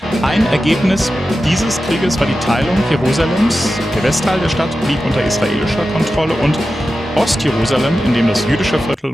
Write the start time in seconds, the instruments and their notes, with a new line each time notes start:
Already playing: picked electric bass D#1, distorted electric guitar D#2 A#2 D#3
0.11 picked electric bass D#1, distorted electric guitar D#2 A#2, snare, crash
0.26 picked electric bass A#1, distorted electric guitar A#2 F3 A#3, kick
0.41 picked electric bass B1, distorted electric guitar B2 F#3 B3, kick, crash
0.54 picked electric bass D#1, distorted electric guitar D#2 A#2
0.69 picked electric bass C#2, distorted electric guitar C#3 G#3 C#4, snare, crash
0.85 picked electric bass D#1, distorted electric guitar D#2 A#2
0.99 picked electric bass B1, distorted electric guitar B2 F#3 B3, kick, crash
1.14 picked electric bass F#1, distorted electric guitar F#2 C#3 F#3
1.29 picked electric bass D#1, distorted electric guitar D#2 A#2, snare, crash
1.43 picked electric bass F1, distorted electric guitar F2 C3 F3, kick
1.58 picked electric bass D#1, distorted electric guitar D#2 A#2 D#3, kick, crash
1.86 picked electric bass C#2, distorted electric guitar C#3 G#3 C#4, snare, crash
2.02 picked electric bass D#1, distorted electric guitar D#2 A#2
2.16 picked electric bass G#1, distorted electric guitar G#2 D#3 G#3, kick, crash
2.30 picked electric bass D#1, distorted electric guitar D#2 A#2 D#3
2.46 picked electric bass D#1, distorted electric guitar D#2 A#2, snare, crash
2.61 picked electric bass A#1, distorted electric guitar A#2 F3 A#3, kick
2.75 picked electric bass B1, distorted electric guitar B2 F#3 B3, kick, crash
2.90 picked electric bass D#1, distorted electric guitar D#2 A#2
3.05 picked electric bass C#2, distorted electric guitar C#3 G#3 C#4, snare, crash
3.18 picked electric bass D#2, distorted electric guitar D#3 A#3 D#4, kick
3.33 picked electric bass D#1, distorted electric guitar D#2 A#2 D#3, snare
3.47 picked electric bass F1, distorted electric guitar F2 C3 F3, snare
3.62 picked electric bass G#1, distorted electric guitar G#2 D#3 G#3, snare
3.79 snare
3.92 picked electric bass D#1, distorted electric guitar D#2 A#2 D#3, kick, crash
4.08 kick
4.21 picked electric bass D#1, distorted electric guitar D#2 A#2 D#3, snare, crash
4.45 kick
4.50 distorted electric guitar D#2 A#2 D#3, picked electric bass D#2, kick, crash
4.68 picked electric bass D#1
4.81 picked electric bass D#1, distorted electric guitar D#2 A#2 D#3, snare, crash
4.97 kick
5.11 picked electric bass G#1, distorted electric guitar G#2 D#3 G#3, kick, crash
5.26 picked electric bass G#1, kick
5.40 picked electric bass G#1, distorted electric guitar G#2 D#3 G#3, snare, crash
5.55 picked electric bass G#1
5.63 kick
5.69 picked electric bass G#1, distorted electric guitar G#2 D#3 G#3, kick, crash
5.85 picked electric bass G#1
5.98 picked electric bass D2, distorted electric guitar G#2 D#3 G#3, snare, crash
6.13 picked electric bass D#1, distorted electric guitar D#2 A#2 D#3, kick
6.27 picked electric bass D#1, distorted electric guitar D#2 A#2 D#3, crash
6.43 kick
6.57 picked electric bass D#1, distorted electric guitar D#2 A#2 D#3, snare, crash
6.80 kick
6.88 picked electric bass D#2, distorted electric guitar D#2 A#2 D#3, kick, crash
7.03 picked electric bass D#1
7.17 picked electric bass D#1, distorted electric guitar D#2 A#2 D#3, snare, crash
7.32 picked electric bass G#1, distorted electric guitar G#2 D#3 G#3, kick
7.47 picked electric bass G#1, distorted electric guitar G#2 D#3 G#3, crash
7.62 picked electric bass G#1, kick
7.75 picked electric bass G#1, distorted electric guitar G#2 D#3 G#3, snare, crash
7.93 picked electric bass G#1
7.98 kick
8.04 picked electric bass G#1, distorted electric guitar G#2 D#3 G#3, kick, crash
8.22 picked electric bass G#1
8.34 picked electric bass G#1, distorted electric guitar G#2 D#3 G#3, snare, crash
8.50 picked electric bass G#1, kick
8.64 picked electric bass D#1, distorted electric guitar D#2 A#2 D#3, kick, crash
8.79 kick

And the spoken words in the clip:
ein Ergebnis dieses Krieges war die Teilung Jerusalems. Der Westteil der Stadt blieb unter israelischer Kontrolle und Ostjerusalem, in dem das jüdische Viertel